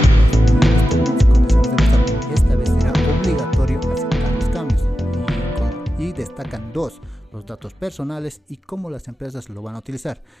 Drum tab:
HH |x-xxx-xxxxxxxxxx|x-xxx-xxxxxxxxxx|x-xxx-xxxxxxxxxx|x-xxx-xxxxxxxxxx|
SD |----o-------o---|----oo------o---|----o-------o---|----oo------o---|
BD |o-------o-------|o-------o-------|o-------o-------|o-------o-------|